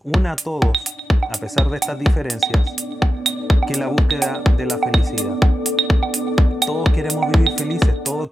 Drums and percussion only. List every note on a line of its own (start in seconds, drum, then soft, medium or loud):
0.14 kick loud
0.38 open hi-hat medium
0.62 kick loud
0.62 low woodblock soft
0.75 claves medium
0.86 open hi-hat medium
1.10 kick loud
1.23 low woodblock soft
1.34 open hi-hat medium
1.58 kick loud
1.58 claves medium
1.82 open hi-hat medium
1.82 low woodblock soft
2.06 kick loud
2.30 open hi-hat medium
2.43 claves medium
2.43 low woodblock soft
2.54 kick loud
2.78 open hi-hat medium
3.02 kick loud
3.02 low woodblock soft
3.26 open hi-hat medium
3.26 claves medium
3.50 kick loud
3.63 low woodblock soft
3.74 open hi-hat medium
3.98 kick loud
4.11 claves medium
4.22 open hi-hat medium
4.22 low woodblock soft
4.46 kick loud
4.70 open hi-hat medium
4.83 low woodblock soft
4.94 kick loud
4.94 claves medium
5.18 open hi-hat medium
5.42 kick loud
5.42 low woodblock soft
5.66 open hi-hat medium
5.79 claves medium
5.90 kick loud
6.03 low woodblock soft
6.14 open hi-hat medium
6.38 kick loud
6.62 open hi-hat medium
6.62 claves medium
6.62 low woodblock soft
6.86 kick loud
7.10 open hi-hat medium
7.23 low woodblock soft
7.34 kick loud
7.46 claves medium
7.58 open hi-hat medium
7.82 kick loud
8.06 open hi-hat medium